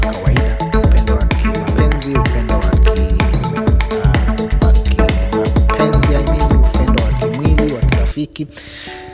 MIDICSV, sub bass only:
0, 0, Header, 1, 2, 480
1, 0, Start_track
1, 0, Key_signature, 0, "minor"
1, 0, Tempo, 472441
1, 852, Time_signature, 4, 2, 24, 8
1, 8249, End_track
2, 0, Start_track
2, 0, Title_t, "Sub bass"
2, 0, Program_c, 0, 38
2, 269, Note_on_c, 0, 33, 83
2, 336, Note_off_c, 0, 33, 0
2, 746, Note_on_c, 0, 31, 93
2, 815, Note_off_c, 0, 31, 0
2, 851, Note_on_c, 0, 33, 96
2, 1020, Note_off_c, 0, 33, 0
2, 1090, Note_on_c, 0, 36, 85
2, 1180, Note_off_c, 0, 36, 0
2, 1227, Note_on_c, 0, 33, 92
2, 1295, Note_off_c, 0, 33, 0
2, 2188, Note_on_c, 0, 33, 90
2, 2256, Note_off_c, 0, 33, 0
2, 2531, Note_on_c, 0, 33, 93
2, 2621, Note_off_c, 0, 33, 0
2, 2668, Note_on_c, 0, 33, 90
2, 2736, Note_off_c, 0, 33, 0
2, 2771, Note_on_c, 0, 33, 98
2, 2940, Note_off_c, 0, 33, 0
2, 3012, Note_on_c, 0, 36, 87
2, 3101, Note_off_c, 0, 36, 0
2, 3148, Note_on_c, 0, 33, 93
2, 3216, Note_off_c, 0, 33, 0
2, 3731, Note_on_c, 0, 40, 93
2, 3821, Note_off_c, 0, 40, 0
2, 4107, Note_on_c, 0, 33, 83
2, 4176, Note_off_c, 0, 33, 0
2, 4588, Note_on_c, 0, 31, 94
2, 4656, Note_off_c, 0, 31, 0
2, 4691, Note_on_c, 0, 33, 97
2, 4860, Note_off_c, 0, 33, 0
2, 4930, Note_on_c, 0, 36, 88
2, 5020, Note_off_c, 0, 36, 0
2, 5069, Note_on_c, 0, 33, 97
2, 5136, Note_off_c, 0, 33, 0
2, 6028, Note_on_c, 0, 33, 90
2, 6096, Note_off_c, 0, 33, 0
2, 6371, Note_on_c, 0, 33, 90
2, 6461, Note_off_c, 0, 33, 0
2, 6507, Note_on_c, 0, 33, 89
2, 6576, Note_off_c, 0, 33, 0
2, 6611, Note_on_c, 0, 33, 100
2, 6780, Note_off_c, 0, 33, 0
2, 6850, Note_on_c, 0, 36, 85
2, 6940, Note_off_c, 0, 36, 0
2, 6987, Note_on_c, 0, 33, 93
2, 7056, Note_off_c, 0, 33, 0
2, 7571, Note_on_c, 0, 40, 92
2, 7661, Note_off_c, 0, 40, 0
2, 7948, Note_on_c, 0, 33, 80
2, 8016, Note_off_c, 0, 33, 0
2, 8249, End_track
0, 0, End_of_file